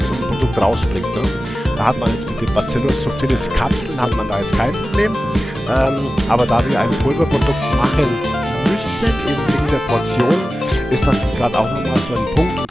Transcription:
Already playing: F2 F3 C4 C5
0.00 C2 A3, kick, snare
0.12 A#4, snare
0.21 F3 C5
0.32 A4, high tom
0.42 C2 C4, kick, mid tom
0.53 G4
0.62 A#1 A#2, floor tom
0.73 A4, floor tom
0.83 A3 A#4, kick, closed hi-hat
0.94 snare
1.03 A#1 A#3 C5, closed hi-hat
1.14 G4, closed hi-hat
1.24 D3 A#4, kick, snare, closed hi-hat
1.34 A#1
1.45 A3 A4, closed hi-hat
1.55 A#4, closed hi-hat
1.65 A#1 D3 C5, kick, closed hi-hat
1.77 D5
1.86 A#3 C5, closed hi-hat
1.96 A#1
2.06 A3 A#4, kick, snare, closed hi-hat
2.27 A#1 A#2 C5, closed hi-hat
2.38 D5
2.47 G3, kick, closed hi-hat
2.58 A3 E5, snare
2.67 D2 A#3 C5, closed hi-hat
2.78 closed hi-hat
2.89 D3 A#4, kick, snare, closed hi-hat
2.98 D2
3.09 A3 D5, closed hi-hat
3.19 C5, closed hi-hat
3.29 F2 D3, kick, closed hi-hat
3.41 A#4
3.50 A#3 C5, closed hi-hat
3.61 A4
3.70 A#1 A3, kick, snare, closed hi-hat
3.81 G4
3.91 A#2, closed hi-hat
4.01 A#2 A4, closed hi-hat
4.11 A1 A2 C5, kick, closed hi-hat
4.31 A1 G3 D5, closed hi-hat
4.42 A4, closed hi-hat
4.53 A3 C5, kick, snare, closed hi-hat
4.62 A1
4.73 D3 A4, closed hi-hat
4.84 A#4, closed hi-hat
4.93 A1 G3 C5, kick, closed hi-hat
5.05 D5
5.15 D3 C5, closed hi-hat
5.24 A1
5.35 A3 A#4, kick, snare, closed hi-hat
5.55 A1 G3 C5, closed hi-hat
5.67 D5
5.76 A2, kick, closed hi-hat
5.87 E5
5.97 D2 G3 C5, closed hi-hat
6.07 closed hi-hat
6.17 A3 A#4, kick, snare, closed hi-hat
6.28 D2
6.39 D3 D5, closed hi-hat
6.49 C5, closed hi-hat
6.59 E2 G3, kick
6.69 A#4, snare
6.80 D3 C5
6.90 A4, snare
7.00 A1 A#2, kick
7.11 G4
7.21 C3, floor tom
7.31 A2 A4, snare
7.41 D2 E4 A4, kick, crash
7.62 A3 F4 D5, closed hi-hat
7.72 C3 C5, kick
7.84 F4, snare, closed hi-hat
7.93 A4, kick
8.01 A1 C4 F4 C5, closed hi-hat
8.21 D2 A2 C5, closed hi-hat
8.34 F5
8.43 C4 A4, closed hi-hat
8.55 A1 D5
8.65 F4 E5, snare, closed hi-hat
8.83 F2 A4 D5, closed hi-hat
8.88 C4
8.96 A#4
9.03 D2 G4 A4, kick, closed hi-hat
9.08 D2
9.18 snare
9.27 A3 D5, closed hi-hat
9.37 A1 A#4
9.46 A3 F4, snare, closed hi-hat
9.58 C4 A4, kick
9.66 D3 C4 A4 C5, kick, closed hi-hat
9.88 A1 A2 F4 G4, closed hi-hat
9.99 A4
10.10 C4 F4, closed hi-hat
10.20 F2 C5
10.30 C4 D5, snare, closed hi-hat
10.51 D3 C4 F5, closed hi-hat
10.62 C5
10.71 A1 A2 G4, kick, closed hi-hat
10.92 G3 A4, closed hi-hat
11.02 G2 E5, kick
11.12 E4, snare, closed hi-hat
11.23 C5, kick
11.33 E2 C4 A4, closed hi-hat
11.54 A1 E2 C5, closed hi-hat
11.64 E5
11.75 A3, closed hi-hat
11.85 E2 C4 C5
11.95 E4 D5, snare, closed hi-hat
12.15 C2 C4 C5, closed hi-hat
12.27 A#4
12.36 F1 F2 A4, kick, closed hi-hat
12.48 snare
12.57 A3 D5, closed hi-hat

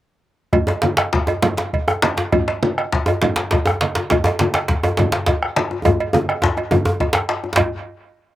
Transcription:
0.53 bombo rim, bombo low, cowbell, low conga, djembe bass
0.67 cowbell, djembe slap, djembe tone
0.82 bombo rim, djembe slap, high conga, djembe tone
0.97 bombo rim, cowbell, djembe slap, high conga
1.13 bombo rim, bombo low, djembe slap
1.27 bombo rim, cowbell, djembe tone
1.42 cowbell, djembe slap, high conga, djembe bass, low conga
1.57 bombo rim, djembe slap
1.73 bombo low, cowbell
1.88 bombo rim, djembe tone
2.02 cowbell, djembe slap, high conga
2.17 djembe slap, djembe tone
2.32 bombo rim, bombo low, cowbell, low conga, djembe bass
2.48 cowbell, djembe slap, high conga
2.63 bombo rim, high conga, djembe tone
2.78 bombo rim, cowbell, high conga
2.93 bombo rim, bombo low, djembe slap
3.06 djembe tone
3.08 bombo rim, cowbell, djembe tone
3.22 cowbell, djembe slap, high conga, low conga, djembe bass
3.36 bombo rim, djembe slap
3.51 bombo low, cowbell, djembe slap, djembe tone
3.66 bombo rim, djembe tone
3.81 cowbell, djembe slap, high conga
3.95 djembe slap, djembe tone
4.10 bombo rim, bombo low, cowbell, djembe slap, low conga, djembe bass
4.24 cowbell, djembe slap, djembe tone, high conga
4.39 bombo rim, djembe slap, djembe tone, high conga
4.54 bombo rim, cowbell, djembe slap, high conga
4.68 bombo rim, bombo low, djembe slap
4.83 bombo rim, cowbell, djembe tone
4.97 djembe slap
4.99 cowbell, djembe slap, high conga, djembe bass, low conga
5.12 bombo rim, djembe slap
5.26 bombo low, cowbell, djembe slap, djembe tone
5.43 bombo rim
5.56 cowbell, djembe slap, high conga
5.71 djembe tone
5.85 bombo low, cowbell, djembe tone, low conga, djembe bass
6.00 cowbell
6.13 djembe slap, djembe tone, high conga
6.29 bombo rim, cowbell
6.42 bombo low, djembe slap, djembe tone, high conga
6.57 bombo rim, cowbell, djembe tone
6.71 cowbell, djembe tone, high conga, djembe bass, low conga
6.85 djembe tone, high conga
7.00 bombo low, cowbell, djembe tone, high conga
7.13 bombo rim, djembe slap, high conga
7.29 cowbell, djembe slap
7.44 djembe slap, djembe tone
7.56 bombo low, cowbell, djembe slap, low conga, djembe bass

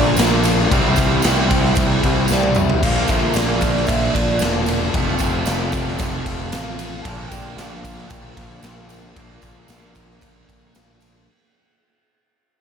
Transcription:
Already playing: A#1 A#2 D3 F3 A#3 D4 F4 A#4 D5 A5
0.17 A#1 D3 A#3 D4, snare, ride, tambourine
0.21 F4
0.44 A#3 D4 F4, ride, tambourine
0.70 C2 C3 E3 G3 C4 E4 C5 G5, kick, ride
0.96 C2 G3 C4 E4, kick, ride, tambourine
1.22 C2 E3 G3 C4 E4, snare, ride, tambourine
1.50 G3 C4 E4, kick, ride
1.65 snare
1.75 C2 C3 E3 G3 C4, kick, ride, tambourine
1.79 E4
2.03 C2 G3 C4 E4, kick, snare, ride
2.28 C2 E3 G3 D5, snare, tambourine
2.32 C4 E4
2.43 high tom
2.55 C4 E4 E5, mid tom, tambourine
2.60 G3
2.70 floor tom
2.83 A#1 A#2 D3 F3 A#3 D4 F4 A#4 F5 A5, kick, crash, ride
3.08 A#1 D4 F4 E5, kick, ride, tambourine
3.12 A#3
3.34 A#1 D3 A#3 D4 D5, snare, ride, tambourine
3.38 F4
3.61 A#3 D4 F4, kick, ride, tambourine
3.77 snare
3.87 A#1 A#2 D3 A#3 D4 F4 E5, kick, ride, tambourine
4.14 A#1 A#3 D4 F4 D5, kick, snare, ride
4.39 E1 D3 A#3 D4, snare, ride, tambourine
4.43 F4
4.66 A#3 D4 F4, ride, tambourine
4.93 F1 F2 C3 F3 A3 C4 F4 F5, kick, ride
5.19 F1 F3 A3 C4 F4, kick, ride, tambourine
5.46 F1 F3 A3 C4 F4, snare, ride, tambourine
5.72 A3 C4 F4, kick, ride, tambourine
5.76 F3
5.88 snare
5.99 F1 F2 C3 F3 A3 C4 F4, kick, ride, tambourine
6.26 F1 F3 A3 C4 F4, kick, snare, ride
6.51 A1 F3 A3 C4 F4 F5, snare, ride, tambourine
6.78 F3 A3 C4 F4, ride, tambourine
7.02 A#1 A#2 D3 F3 D4 A#4 A5, kick, ride
7.06 A#3 D4 F4
7.29 A#1 F4 G5, kick, ride, tambourine
7.33 A#3 D4
7.56 A#1 D3 A#3 D4 F4 F5, snare, ride, tambourine
7.84 A#3 D4 F4, kick, ride, tambourine
7.98 snare
8.09 A#1 A#2 D3 A#3 D4 F4 G5, kick, ride, tambourine
8.36 A#1 A#3 D4 F4 F5, kick, ride
8.63 A#1 D3 A#3 D4 F4, snare, ride, tambourine
8.89 A#3 D4 F4, ride, tambourine
9.16 A#1 A#2 D3 F3 A#3 D4 F4, kick, ride, tambourine
9.41 A#1 A#3 D4 F4, kick, ride, tambourine
9.68 A#1 D3 A#3 D4 F4, snare, ride, tambourine
9.94 A#3 D4 F4, kick, ride, tambourine
10.10 snare
10.21 A#1 A#2 D3 A#3 D4 F4, kick, ride, tambourine
10.47 A#1 A#3 D4 F4, kick, ride, tambourine
10.73 A#1 D3 A#3 D4 F4, snare, ride, tambourine
10.99 A#3 D4 F4, ride, tambourine

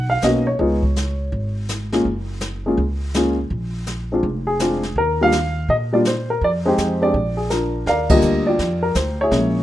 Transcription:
Already playing: B1 F#5
0.10 F5
0.22 B1 A#3 B3 C#4 F#4 D#5, snare, hi-hat pedal
0.47 C#5
0.59 C#2 G#3 B3 D#4 F4, brush sweep, kick
0.83 kick
0.96 snare, hi-hat pedal
1.32 G#1, brush sweep, kick
1.69 snare, hi-hat pedal
1.92 G#3 A#3 C#4 F4, snare
2.05 F#1, brush sweep, kick
2.40 snare, hi-hat pedal
2.66 G#3 A#3 C#4 F4
2.77 C#2, brush sweep, kick
3.14 G#3 A#3 C#4 F4, snare, hi-hat pedal
3.50 A#1, brush sweep, kick
3.86 snare, hi-hat pedal
4.12 G#3 C4 D4 F4
4.23 F1, brush sweep, kick
4.47 G#4
4.59 G#3 C4 D4 F4, snare, hi-hat pedal
4.83 snare
4.96 D#2 A#4, brush sweep, kick
5.21 G3 A#3 D4 F4 F5
5.32 snare, hi-hat pedal
5.68 A#2 D#5, brush sweep, kick
5.93 G3 A#3 D4 F4 D5
6.05 C5, snare, hi-hat pedal
6.30 A#4
6.41 F2 D5, brush sweep, kick
6.66 G#3 C4 D#4 G4 C5
6.78 F2, snare, hi-hat pedal
7.01 G#3 C4 D4 G4 D5
7.14 A#1, brush sweep, kick
7.37 G#4
7.50 D4 F4 A#4, snare, hi-hat pedal
7.86 D#2 A#4 D5 F5, brush sweep, kick, snare
8.09 D3 G3 A#3 F4 G4 A#4 D#5, kick, ride
8.21 D2, hi-hat pedal
8.47 F4 G4 D5
8.59 F2, brush sweep, kick, snare
8.83 A#4
8.95 D2 C5, kick, snare, hi-hat pedal
9.21 E4 G#4 C#5
9.31 A#1 G#3 A#3 C#4 E4, brush sweep, kick, snare

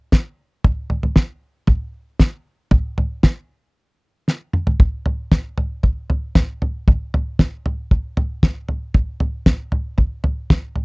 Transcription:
0.12 kick, snare
0.64 kick, floor tom
0.90 floor tom
1.03 floor tom
1.16 kick, snare
1.67 kick, floor tom
2.19 kick, snare
2.71 kick, floor tom
2.98 floor tom
3.23 kick, snare
4.28 snare
4.53 mid tom
4.67 floor tom
4.80 kick, floor tom
5.06 floor tom
5.32 kick, snare, floor tom
5.58 floor tom
5.83 kick, floor tom
6.10 floor tom
6.35 kick, snare, floor tom
6.62 floor tom
6.88 kick, floor tom
7.14 floor tom
7.39 kick, snare, floor tom
7.66 floor tom
7.91 kick, floor tom
8.17 floor tom
8.43 kick, snare, floor tom
8.69 floor tom
8.94 kick, floor tom
9.20 floor tom
9.46 kick, snare, floor tom
9.72 floor tom
9.98 kick, floor tom
10.24 floor tom
10.50 kick, snare, floor tom
10.76 floor tom

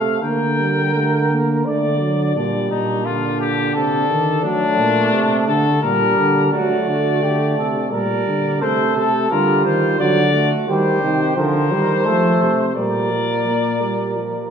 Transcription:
Already playing: C3 A3 A4 F5
0.22 D3 A#3 A#4 G5
0.59 G3
0.95 A3
1.31 A#3
1.65 D3 A3 D5
2.01 F#3
2.35 A#2 G3 D4 D5
2.70 A#2 D#4
3.05 D3 F4
3.40 G4
3.75 C3 A4
4.10 D#3
4.44 F#3 A3 D4
4.78 A#2
5.13 C3
5.48 D3 A4
5.82 A#2 G3 D4 A#4
6.18 D3
6.52 F#3 A3 F#4 D5
6.88 D3 F#4
7.23 D3 G4
7.58 C3 A4
7.92 A#2 G3 A#4 D5
8.27 D3
8.61 C3 A3 A4 C5
8.96 C3 A4
9.31 D3 G3 F4 A#4
9.65 D#3 C5
10.00 D3 F#3 F#4 D5
10.33 A3
10.68 D#3 G3 G4 C5
11.02 C3 D#3
11.36 D3 F3 A#4 C5
11.71 D#3 G3
12.05 F3 A3 A4
12.42 C3
12.76 A#2 G3 A#4 D5
13.11 F3
13.46 A#3
13.81 G3
14.16 F3

